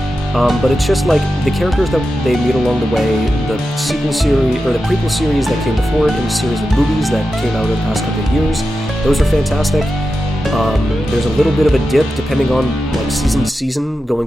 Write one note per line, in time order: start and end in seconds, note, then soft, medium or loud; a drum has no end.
0.00 0.13 G1 medium
0.00 0.45 D3 medium
0.00 0.46 G3 medium
0.00 0.49 F#5 loud
0.16 0.44 G1 medium
0.16 crash medium
0.45 0.75 G1 medium
0.45 1.06 G2 medium
0.45 1.08 D3 loud
0.45 1.09 G3 loud
0.45 crash medium
0.50 1.10 F#5 loud
0.50 snare loud
0.66 snare soft
0.79 1.07 G1 medium
0.79 kick medium
0.79 crash medium
1.08 1.65 G1 medium
1.08 1.69 G2 medium
1.08 1.41 D3 medium
1.08 1.37 G3 medium
1.08 1.73 G5 loud
1.08 crash medium
1.38 1.69 D3 medium
1.38 1.69 G3 medium
1.38 crash medium
1.70 2.00 D2 loud
1.70 2.34 D3 medium
1.70 2.03 A3 loud
1.70 2.00 D4 medium
1.70 2.22 A5 loud
1.70 kick loud
1.70 crash medium
2.01 2.30 D2 medium
2.01 2.96 A3 medium
2.01 2.97 D4 medium
2.01 crash medium
2.22 2.34 G5 loud
2.34 2.62 D2 medium
2.34 2.95 F#5 loud
2.34 crash medium
2.65 2.93 D2 medium
2.65 crash medium
2.95 3.24 D2 medium
2.95 3.55 D3 medium
2.95 3.58 A3 medium
2.95 3.58 D4 medium
2.95 3.55 F#5 medium
2.95 snare loud
2.95 crash medium
3.14 snare soft
3.27 3.55 A2 loud
3.27 kick medium
3.27 crash medium
3.57 4.18 D3 medium
3.57 3.87 D3 medium
3.57 3.91 A3 medium
3.57 3.87 D4 medium
3.57 crash loud
3.89 4.17 D3 medium
3.89 4.21 A3 medium
3.89 4.19 D4 medium
3.89 4.20 D5 loud
3.89 crash medium
4.20 4.49 A1 loud
4.20 5.45 A2 loud
4.20 4.53 E3 loud
4.20 4.50 A3 loud
4.20 4.85 E5 loud
4.20 kick loud
4.20 crash medium
4.51 4.80 A1 medium
4.51 5.45 E3 medium
4.51 5.47 A3 medium
4.51 crash medium
4.84 5.12 A1 loud
4.84 5.46 G5 loud
4.84 crash medium
5.15 5.43 A1 medium
5.15 crash medium
5.45 5.74 A1 medium
5.45 6.06 A2 medium
5.45 6.08 E3 loud
5.45 6.09 A3 loud
5.45 5.77 A5 loud
5.45 snare loud
5.45 crash medium
5.77 6.05 A1 medium
5.77 6.08 F#5 loud
5.77 kick medium
5.77 crash medium
6.07 6.63 A1 medium
6.07 6.69 A2 medium
6.07 6.40 E3 medium
6.07 6.37 A3 medium
6.07 6.72 G5 loud
6.07 crash medium
6.38 6.71 E3 medium
6.38 6.72 A3 medium
6.38 crash medium
6.70 6.98 A1 loud
6.70 7.33 A2 loud
6.70 7.02 E3 medium
6.70 6.99 A3 loud
6.70 7.03 A5 loud
6.70 kick loud
6.70 crash medium
6.99 7.28 A1 medium
6.99 7.95 A3 medium
6.99 crash medium
7.03 7.94 E3 medium
7.03 7.33 G5 medium
7.32 7.60 A1 medium
7.32 7.91 F#5 loud
7.32 crash medium
7.63 7.91 A1 medium
7.63 crash medium
7.93 8.22 A1 medium
7.93 8.54 A2 medium
7.93 8.56 E3 medium
7.93 8.57 A3 loud
7.93 8.89 G5 loud
7.93 snare loud
7.93 crash medium
8.12 snare soft
8.26 8.54 E2 medium
8.26 kick medium
8.26 crash medium
8.56 9.17 A2 medium
8.56 8.85 A2 medium
8.56 8.89 E3 medium
8.56 8.86 A3 medium
8.56 crash loud
8.87 9.16 A1 medium
8.87 9.19 E3 medium
8.87 9.17 A3 medium
8.87 9.21 C#5 loud
8.87 crash medium
9.19 9.47 G1 medium
9.19 9.82 G2 loud
9.19 9.52 D3 loud
9.19 9.49 G3 loud
9.19 9.81 D5 loud
9.19 kick loud
9.19 crash loud
9.50 9.78 G1 loud
9.50 10.42 D3 medium
9.50 10.44 G3 medium
9.50 crash medium
9.81 10.10 G1 loud
9.81 10.45 F#5 medium
9.81 crash medium
10.12 10.40 G1 loud
10.12 crash medium
10.42 10.72 G1 medium
10.42 11.02 G2 medium
10.42 11.04 D3 loud
10.42 11.05 G3 loud
10.42 10.93 D5 loud
10.42 snare loud
10.42 crash medium
10.62 snare soft
10.75 11.03 G1 loud
10.75 kick medium
10.75 crash medium
10.91 11.38 B4 medium
11.03 11.62 C#2 medium
11.03 11.65 G2 medium
11.03 11.37 D3 medium
11.03 11.34 G3 medium
11.08 crash loud
11.35 11.65 D3 medium
11.35 11.66 G3 medium
11.35 13.49 A4 medium
11.35 crash medium
11.66 11.96 D2 loud
11.66 12.30 D3 medium
11.66 12.00 A3 loud
11.66 11.97 D4 loud
11.66 kick loud
11.66 crash medium
11.98 12.27 D2 medium
11.98 12.92 A3 medium
11.98 12.93 D4 medium
11.98 crash medium
12.31 12.59 D2 medium
12.31 crash medium
12.62 12.89 D2 medium
12.62 crash medium
12.91 13.20 D2 medium
12.91 13.49 D3 medium
12.91 13.49 A3 medium
12.91 13.49 D4 medium
12.91 snare loud
12.91 crash medium
13.11 snare soft
13.25 13.49 A2 loud
13.25 kick medium
13.25 crash medium